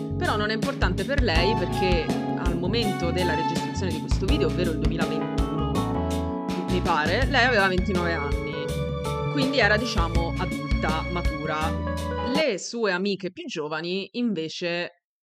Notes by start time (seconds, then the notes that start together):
Already playing: D#3 A3 C#4 G#4
0.10 F#1
0.25 closed hi-hat
0.62 muted fingered electric bass stroke, snare, closed hi-hat
0.82 A1, kick
0.98 closed hi-hat, high conga
1.18 G#1, kick
1.35 A1 C3 A3 B3 F#4 A4 A5, kick, closed hi-hat, muted conga, low conga
1.41 C#3
1.56 snare
1.71 G#4 G#5, closed hi-hat, high conga
1.92 kick, high conga
2.08 C#3 A3 B3 C4, snare, closed hi-hat, muted conga, high conga
2.17 C#4
2.29 muted conga
2.46 muted fingered electric bass stroke, kick, closed hi-hat, low conga
2.65 A1, low conga
2.82 F#4 F#5, closed hi-hat
3.03 E2
3.18 A4 A5, closed hi-hat
3.55 muted fingered electric bass stroke, snare, closed hi-hat
3.76 F#2
3.91 closed hi-hat, high conga
4.11 A1, kick, snare
4.28 B1 D#3 A3 C#4 G#4, kick, closed hi-hat, low conga
4.48 snare
4.64 closed hi-hat, high conga
4.85 kick, high conga
5.01 D#3 A3 C#4 G#4, snare, closed hi-hat, muted conga, high conga
5.21 G#4 B4
5.38 F#4 A4, muted fingered electric bass stroke, kick, closed hi-hat, low conga
5.58 C#2 G#4, low conga
5.75 A1 F#3 B3 C#4 D#4 F#4 A4, closed hi-hat, muted conga
5.94 E2 C#4 E4, muted conga
6.11 closed hi-hat
6.49 muted fingered electric bass stroke, snare, muted conga
6.68 B1, snare
6.84 snare, high conga
7.06 G#1, snare
7.21 A1 C#3 G#3 B3 C#5 C#6, kick, closed hi-hat, muted conga
7.42 muted conga
7.58 closed hi-hat, high conga
7.78 E2, kick, high conga
7.95 G#4, snare, closed hi-hat, high conga
8.17 A4
8.32 kick, closed hi-hat, low conga
8.52 B4, low conga
8.68 D2 C#3 E3 F#3 D5 D6, closed hi-hat, muted conga
8.89 muted conga
9.04 D2 A4, closed hi-hat
9.26 D3
9.42 muted fingered electric bass stroke, snare, closed hi-hat, muted conga
9.62 D2
9.77 open hi-hat, high conga
9.98 A1, kick, snare
10.15 B1 D3 A3 C#4 C#5 C#6, kick, closed hi-hat, muted conga
10.36 snare
10.52 closed hi-hat, high conga
10.71 B1, kick, high conga
10.89 snare, closed hi-hat, high conga
11.25 C#5, kick, closed hi-hat, low conga
11.45 low conga
11.60 E2 F#3 A3 D4 B4 D5 B5, closed hi-hat
11.87 C#5
11.97 closed hi-hat
12.11 B4
12.18 G#4 B4
12.35 E4 G#4 A4, snare, closed hi-hat, muted conga